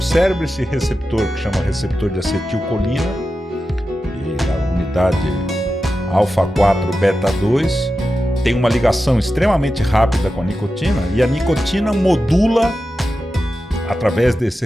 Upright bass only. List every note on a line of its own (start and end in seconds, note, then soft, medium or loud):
0.00 0.11 B1 medium
0.11 0.79 C#2 medium
0.83 1.51 C#2 medium
1.54 1.88 B1 medium
1.90 2.24 E2 medium
2.25 2.75 E2 medium
2.79 4.01 E2 medium
4.04 4.38 E2 medium
4.40 4.74 B1 medium
4.76 5.10 C#2 medium
5.13 5.62 F#2 loud
5.65 5.82 E2 medium
5.84 6.52 F#2 medium
6.56 7.23 F#2 medium
7.27 7.60 E2 medium
7.63 7.96 B1 medium
7.98 8.48 B1 medium
8.53 9.74 B1 medium
9.77 10.11 B1 medium
10.13 10.46 F#1 medium
10.49 10.82 G#1 medium
10.84 11.35 C#2 medium
11.39 11.55 C#2 medium
11.56 12.42 C#2 medium
12.63 13.31 D#2 medium
13.35 13.69 E2 medium
13.71 14.21 E2 loud
14.25 14.40 E2 medium